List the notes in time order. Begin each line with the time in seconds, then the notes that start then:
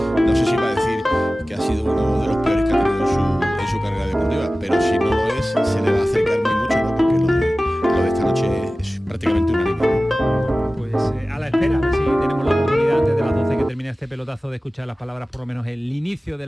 Already playing: A1 A#3 C#4 F4 G#4
0.13 A3 C4 E4 G4
0.26 C2
0.44 F4, muted upright bass stroke
0.54 D2
0.58 G4
0.77 A4
0.83 E2
1.05 C5
1.10 F2 A3 C4 D#4 G4
1.39 D#2
1.57 A3 C4 D#4 G4
1.69 D2
1.85 A3 C4 D#4 G4
1.97 C2
2.26 A#1 C4 D4 F4 G4
2.46 E4
2.54 A1
2.71 C4 D4 F4 G4
2.83 G1 G4
3.00 C4 D4 F4 G4
3.12 F1
3.41 F#1 G#4
3.59 A#4
3.68 G#1
3.97 C#2
4.13 A#3 D#4 E4 G#4
4.24 D#2
4.54 F2
4.69 C4 E4 G4 A4
4.73 F4
4.81 E2
5.01 G4
5.09 D2 A4
5.27 C5, muted upright bass stroke
5.38 A2
5.55 A#3 D4 F4 A4 E5
5.66 G2
5.87 G4
5.94 F2
6.04 D2
6.13 A#1 A4
6.23 E2 A#4
6.45 C5
6.51 D2
6.69 A3 C4 E4 G4 E5
6.80 A1
6.99 E4
7.08 C2
7.29 F4
7.37 D2
7.42 A4
7.59 G4
7.65 E2
7.82 A3 C4 F4 G4 E5
7.94 F2
8.22 C2 A3 C4 G4 E5
8.50 E2
8.79 G2
9.07 F2
9.26 E4
9.35 E2
9.54 F4
9.64 A1 G4
9.80 A3 C4 E4 G4 A4
9.91 A#1
10.11 C5
10.19 C2 A3 C4 D#4 G4
10.48 A#1 A3 C4 D#4 G4
10.77 A1
10.93 A3 C4 D#4 G4
11.04 G1
11.33 A#1
11.54 E4
11.62 C2
11.83 F4
11.90 D2 G4
12.06 C4 D4 F4 G4
12.18 E2
12.36 muted upright bass stroke
12.45 F#2 A#3 D#4 E4 G#4
12.51 G#4
12.68 A#4
12.74 D#2
12.91 A#3 D#4 E4 A#4
13.02 G#2
13.19 A#3 D#4 E4 G#4
13.25 G#4
13.30 F#2
13.58 F2 C4 E4 G4 A4